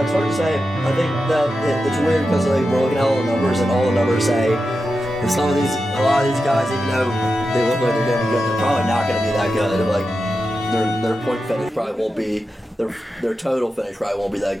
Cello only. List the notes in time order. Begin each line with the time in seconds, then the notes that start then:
0.01 A2
0.38 G2
0.75 C3
1.13 B2
1.50 A2
1.87 G2
2.24 F#2
2.62 B2
2.99 A2
3.36 F#2
3.73 G2
4.10 A2
4.47 B2
5.22 F#2
5.59 A2
5.78 G2
5.97 A2
6.15 C#3
6.34 B2
6.52 A2
6.71 G2
7.08 A2
7.46 B2
7.83 C#3
8.02 B2
8.20 A2
8.58 G2
8.76 F#2
8.95 G2
9.33 A2
9.70 F#2
10.07 G2
10.25 A2
11.20 B2
11.57 C#3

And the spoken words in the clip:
It's hard to say. I think that it, it's weird because like we're looking at all the numbers and all the numbers say that some of these, a lot of these guys, even though they look like they're going to be good, they're probably not going to be that good. Like their their point finish probably won't be their their total finish probably won't be that